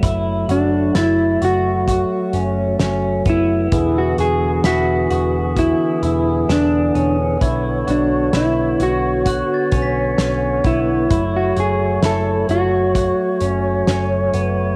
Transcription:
<<
  \new Staff \with { instrumentName = "Glockenspiel" } { \time 4/4 \key fis \minor \tempo 4 = 65 <e''' gis''' a'''>4 a'''2.~ | a'''8 r8 b'''2.~ | b'''8 r4. fis'''16 a'''16 b'''4.~ | b'''4 r2. | }
  \new Staff \with { instrumentName = "Clean electric guitar" } { \time 4/4 \key fis \minor r8 d'8 e'8 fis'2 e'8~ | e'16 fis'16 gis'8 fis'4 e'4 d'8. r16 | r8 d'8 e'8 fis'2 e'8~ | e'16 fis'16 gis'8 a'8 fis'2 r8 | }
  \new Staff \with { instrumentName = "Clean electric guitar" } { \time 4/4 \key fis \minor e'8 fis'8 e'8 fis'8 fis'8 cis'8 cis'8 b8 | e'8 fis'8 e'8 fis'8 fis'8 e'8 d'8 cis'8 | e'8 fis'8 e'8 fis'8 fis'8 cis'8 cis'8 b8 | e'8 fis'8 e'8 fis'8 fis'8 cis'8 cis'8 b8 | }
  \new Staff \with { instrumentName = "Tonewheel organ" } { \time 4/4 \key fis \minor a1 | <e gis'>1 | cis''1~ | cis''1 | }
  \new Staff \with { instrumentName = "Tonewheel organ" } { \clef bass \time 4/4 \key fis \minor fis1 | <d b>1 | d1 | <fis a>1 | }
  \new Staff \with { instrumentName = "Picked electric bass" } { \clef bass \time 4/4 \key fis \minor fis,,8 fis,,8 fis,,8 fis,,8. r16 fis,,8 fis,,8 fis,,8 | e,,8 e,,8 e,,8 e,,8. r16 e,,8 e,,8 e,,8 | b,,8 b,,8 b,,8 b,,8. r16 b,,8 b,,8 b,,8 | fis,,8 fis,,8 fis,,8 fis,,8. r16 fis,,8 fis,,8 fis,,8 | }
  \new DrumStaff \with { instrumentName = "Drums" } \drummode { \time 4/4 <hh bd>8 hh8 <hh sn>8 hh8 <hh bd>8 hh8 <hh sn>8 <hh bd>8 | <hh bd>8 hh8 <hh sn>8 hh8 <hh bd>8 hh8 <hh sn>8 hh8 | <hh bd>8 hh8 <hh sn>8 hh8 <hh bd>8 <hh bd>8 <hh sn>8 <hh bd>8 | <hh bd>8 hh8 <hh sn>8 hh8 <hh bd>8 hh8 <hh sn>8 hh8 | }
>>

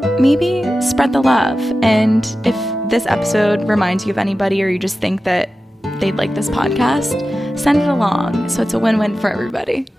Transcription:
\new Staff \with { instrumentName = "Nylon-string guitar" } { \time 3/4 \key d \minor \tempo 4 = 96 << { <b' e''>4 <d'' fis''>4 <e'' gis''>4 | <a' cis''>4 <cis'' e''>4 <bes' d''>4 | <a' cis''>2 r4 | a'4 bes'16 g'16 a'16 bes'16 c''4 |
d''4 a'2 | } \\ { gis,4 <b d'>4 <b d'>4 | a,4 <a e'>4 <bes, f d'>4 | <a, a e'>2. | \tuplet 3/2 { d8 a8 d'8 c'8 a8 d'8 f'8 a8 d'8 } |
\tuplet 3/2 { f8 a8 d'8 c'8 a8 d'8 a8 d'8 a8 } | } >> }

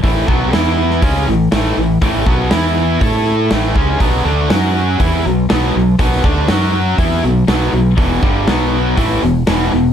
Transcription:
<<
  \new Staff \with { instrumentName = "Distorted electric guitar" } { \clef bass \time 4/4 \key a \lydian \tempo 4 = 121 <a, e a>8 <b, fis b>8 <e b e'>4 <cis gis cis'>8 <a, e>8 <a, e a>8 <a, e>8 | <a, e a>8 <b, fis b>8 <e b e'>4 <a e' a'>4 <a, e a>8 <cis gis cis'>8 | <b, fis b>8 <d a d'>8 <fis cis' fis'>4 <e b e'>8 <b, fis>8 <b, fis b>8 <b, fis>8 | <b, fis b>8 <d a d'>8 <fis cis' fis'>4 <e b e'>8 <b, fis>8 <b, fis b>8 <b, fis>8 |
<e, b, e>8 <g, d g>8 <b, fis b>4 <a, e a>8 <e, b,>8 <e, b, e>8 <e, b,>8 | }
  \new Staff \with { instrumentName = "Distorted electric guitar" } { \clef bass \time 4/4 \key a \lydian <a, e a>8 <b, fis b>8 <e b e'>4 <cis gis cis'>8 <a, e>8 <a, e a>8 <a, e>8 | <a, e a>8 <b, fis b>8 <e b e'>4 <a e' a'>4 <a, e a>8 <cis gis cis'>8 | <b, fis b>8 <d a d'>8 <fis cis' fis'>4 <e b e'>8 <b, fis>8 <b, fis b>8 <b, fis>8 | <b, fis b>8 <d a d'>8 <fis cis' fis'>4 <e b e'>8 <b, fis>8 <b, fis b>8 <b, fis>8 |
<e, b, e>8 <g, d g>8 <b, fis b>4 <a, e a>8 <e, b,>8 <e, b, e>8 <e, b,>8 | }
  \new Staff \with { instrumentName = "Fretless electric bass" } { \clef bass \time 4/4 \key a \lydian a,,8 b,,8 e,4 cis,8 a,,8 a,,8 a,,8 | a,,8 b,,8 e,4 a,4 a,,8 cis,8 | b,,8 d,8 fis,4 e,8 b,,8 b,,8 b,,8 | b,,8 d,8 fis,4 e,8 b,,8 b,,8 b,,8 |
e,,8 g,,8 b,,4 a,,8 e,,8 e,,8 e,,8 | }
  \new DrumStaff \with { instrumentName = "Drums" } \drummode { \time 4/4 <hho bd>8 bd8 <hho sn>8. sn16 <hho bd>4 <hho sn>16 sn8. | <hho bd>8 bd8 <hho sn>4 <hho bd>4 <hho sn>16 sn16 bd8 | <hho bd>4 <hho sn>4 <hho bd>4 <hho sn>16 sn8. | <hho bd>8 bd8 <hho sn>4 <hho bd>4 <hho sn>4 |
<hho bd>8 bd8 <hho sn>4 <hho bd>4 <hho sn>16 sn8. | }
>>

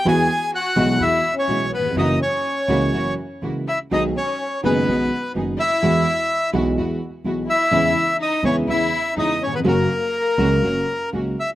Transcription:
<<
  \new Staff \with { instrumentName = "Bandoneon" } { \time 4/4 \key fis \mixolydian \tempo 4 = 125 gis''4 fis''4 e''8. cis''8. b'8 | dis''8 cis''2 r4 e''8 | dis''8 cis''4 b'4. r8 e''8~ | e''4. r2 e''8~ |
e''4 dis''8 cis''8 e''4 dis''8 cis''16 b'16 | ais'2. r8 e''8 | }
  \new Staff \with { instrumentName = "String section" } { \time 4/4 \key fis \mixolydian <gis e' fis'>8 r4 <gis e' fis'>8 <gis e' fis'>8 r8 <gis e' fis'>8 r8 | <ais e' fis'>8 r4 <ais e' fis'>8 <ais e' fis'>8 r8 <ais e' fis'>8 r8 | <b dis' gis'>8 r4 <b dis' gis'>8 <b dis' gis'>8 r8 <b dis' gis'>8 r8 | <gis e' fis'>8 r4 <gis e' fis'>8 <gis e' fis'>8 r8 <gis e' fis'>8 r8 |
<b cis' e'>8 r4 <b cis' e'>8 <b cis' e'>8 r8 <b cis' e'>8 r8 | <ais cis' fis'>8 r4 <ais cis' fis'>8 <ais cis' fis'>8 r8 <ais cis' fis'>8 r8 | }
  \new Staff \with { instrumentName = "Violin section" } { \time 4/4 \key fis \mixolydian gis'4 fis'4 e'8. cis'8. b8 | dis'8 cis'2 r4 e'8 | dis'8 cis'4 b4. r8 e'8~ | e'4. r2 e'8~ |
e'4 dis'8 cis'8 e'4 dis'8 cis'16 b16 | ais2. r4 | }
  \new Staff \with { instrumentName = "Grand piano" } { \clef bass \time 4/4 \key fis \mixolydian <e, e gis b fis'>8 r4 <b,, b, e gis b fis'>8 <e, e gis b fis'>8 r8 <b,, b, e gis b fis'>8 r32 dis,32 e,32 eis,32 | <fis, e fis ais cis' fis'>8 r4 <cis, cis e ais cis' fis'>8 <fis, e fis ais fis'>8 r8 <cis, cis e ais cis' fis'>8 r8 | <b,, b, dis gis b fis'>8 r4 <fis,, fis, dis gis b fis'>8 <b,, b, dis gis b fis'>8 r8 <fis,, fis, dis gis b fis'>8 r8 | <e, e gis b fis'>8 r4 <b,, b, e gis b fis'>8 <e, e gis b fis'>8 r8 <b,, b, e gis b fis'>8 r8 |
<e, cis e gis b e'>8 r4 <e, cis e gis b e'>8 <e, cis e gis>8 r8 <e, cis e gis b e'>8 r32 dis,32 e,32 eis,32 | <fis, cis fis ais fis'>8 r4 <cis, cis fis ais fis'>8 <fis, cis fis ais fis'>8 r8 <cis, cis fis ais fis'>8 r8 | }
  \new Staff \with { instrumentName = "Upright bass" } { \clef bass \time 4/4 \key fis \mixolydian e,8 r4 b,,8 e,8 r8 b,,8 r8 | fis,,8 r4 cis,8 fis,,8 r8 cis,8 r8 | b,,8 r4 fis,,8 b,,8 r8 fis,,8 r8 | e,8 r4 b,,8 e,8 r8 b,,8 r8 |
e,8 r4 e,8 e,8 r8 e,8 r8 | fis,,8 r4 cis,8 fis,,8 r8 cis,8 r8 | }
>>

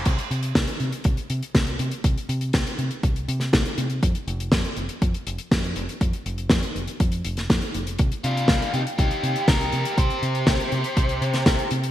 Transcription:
<<
  \new Staff \with { instrumentName = "Lead electric guitar" } { \time 4/4 \key c \minor \tempo 4 = 121 r1 | r1 | r1 | r1 |
r8 <d' f'>4 <ees' g'>8 <ees' g'>4 <g' bes'>4 | <g' c''>2.~ <g' c''>8 r8 | }
  \new Staff \with { instrumentName = "Fingered electric bass" } { \clef bass \time 4/4 \key c \minor c,8 c8 c,8 c8 c,8 c8 c,8 c8 | c,8 c8 c,8 c8 c,8 c8 c,8 c8 | f,8 f,,8 f,8 f,,8 f,8 f,,8 f,8 f,,8 | f,8 f,,8 f,8 f,,8 f,8 f,,8 f,8 f,,8 |
c,8 c8 c,8 c8 c,8 c8 c,8 c8 | c,8 c8 c,8 c8 c,8 c8 c,8 c8 | }
  \new DrumStaff \with { instrumentName = "Drums" } \drummode { \time 4/4 <cymc hh bd>16 hh16 hh16 hh16 <hh bd sn>16 hh16 hh16 hh16 <hh bd>16 hh16 hh16 hh16 <hh bd sn>16 hh16 hh16 hh16 | <hh bd>16 hh16 hh16 hh16 <hh bd sn>16 hh16 hh16 hh16 <hh bd>16 hh16 hh16 <hh sn>16 <hh bd sn>16 hh16 hh16 hh16 | <hh bd>16 hh16 hh16 hh16 <hh bd sn>16 hh16 hh16 hh16 <hh bd>16 hh16 hh16 hh16 <hh bd sn>16 hh16 hh16 hh16 | <hh bd>16 hh16 hh16 hh16 <hh bd sn>16 hh16 hh16 hh16 <hh bd>16 hh16 hh16 <hh sn>16 <hh bd sn>16 hh16 hh16 hh16 |
<hh bd>16 hh16 hh16 hh16 <hh bd sn>16 hh16 hh16 hh16 <hh bd>16 hh16 hh16 hh16 <hh bd sn>16 hh16 hh16 hh16 | <hh bd>16 hh16 hh16 hh16 <hh bd sn>16 hh16 hh16 hh16 <hh bd>16 hh16 hh16 <hh sn>16 <hh bd sn>16 hh16 hh16 hh16 | }
>>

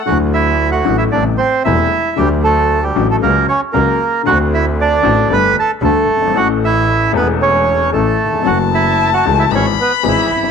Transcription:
<<
  \new Staff \with { instrumentName = "Violin" } { \time 4/4 \key d \major \tempo 4 = 114 r1 | r1 | r1 | r1 |
a''2 b''2 | }
  \new Staff \with { instrumentName = "Bandoneon" } { \time 4/4 \key d \major <fis' fis''>8 <e' e''>8. <fis' fis''>8 <e' e''>16 <d' d''>8 <c' c''>8 <e' e''>4 | <g g'>8 <a a'>8. <g g'>8 <a a'>16 <ais ais'>8 <cis' cis''>8 <ais ais'>4 | <fis' fis''>8 <e' e''>8 <d' d''>4 <b' b''>8 <a' a''>8 <a a'>4 | <fis' fis''>8 <e' e''>4 <b b'>8 <cis' cis''>4 <a a'>4 |
<fis' fis''>8 <e' e''>8. <fis' fis''>8 <e' e''>16 <cis' cis''>8 <b b'>8 <e' e''>4 | }
  \new Staff \with { instrumentName = "Upright piano" } { \clef bass \time 4/4 \key d \major <d, d fis a e'>4. <a,, a, d fis a e'>8 <a,, a, c g a e'>8 r8 <e,, e, c g a e'>8 r8 | <d, d fis a fis'>4. <a,, a, d fis a fis'>8 <cis, cis fis ais fis'>8 r8 <cis, cis fis ais fis'>8 r8 | <d, d a c' fis'>4. <a,, a, d a c' fis'>8 <g,, g, g a d' a'>8 r8 <d, d g a d' a'>8 r32 fis,,32 g,,32 gis,,32 | <a,, a, e a cis' a'>4. <e,, e, e a cis' a'>4. <a,, a, e a cis' a'>8 r32 ees,32 e,32 f,32 |
<fis, e fis a cis' fis'>4. <cis, cis e a cis' fis'>8 <gis,, gis, e gis b gis'>8 r8 <gis,, gis, e gis b gis'>8 r32 fis,,32 g,,32 r32 | }
  \new Staff \with { instrumentName = "Double bass" } { \clef bass \time 4/4 \key d \major d,4. a,,8 a,,8 r8 e,,8 r8 | d,4. a,,8 cis,8 r8 cis,8 r8 | d,4. a,,8 g,,8 r8 d,8 g,,8 | a,,4. e,,4. a,,8 r8 |
fis,,4. cis,8 gis,,8 r8 gis,,8 g,,8 | }
>>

